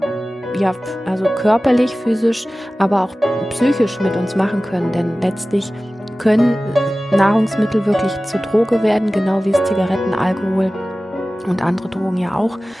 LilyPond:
<<
  \new Staff \with { instrumentName = "Upright piano" } { \time 4/4 \key b \major \tempo 4 = 75 << { cis''8 b'8 b'8 cis''8 dis''4. r8 | cis''8 b'8 b'4 gis'4. r8 | dis''8 cis''8 cis''8 e''8 fis''8 e''8 e''8 dis''8 | cis''8 b'4 ais'8 b'4. r8 | } \\ { fis'2 <fis' b'>2 | <e' gis'>4 <e' gis'>4 <b e'>2 | gis'2 cis''2 | <fis' ais'>8 fis'4. fis'2 | } >> }
  \new Staff \with { instrumentName = "Upright piano" } { \time 4/4 \key b \major b,8 b8 dis'8 b8 dis'8 b8 dis'8 b8 | b,8 gis8 b,8 gis8 b,8 gis8 b,8 gis8 | cis8 cis'8 e'8 cis'8 e'8 cis'8 e'8 cis'8 | fis,8 ais,8 cis'8 fis8 cis'8 ais,8 cis'8 ais8 | }
>>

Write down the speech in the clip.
ja, also körperlich, physisch, aber auch psychisch mit uns machen können. Denn letztlich können Nahrungsmittel wirklich zur Droge werden, genau wie es Zigaretten, Alkohol und andere Drogen ja auch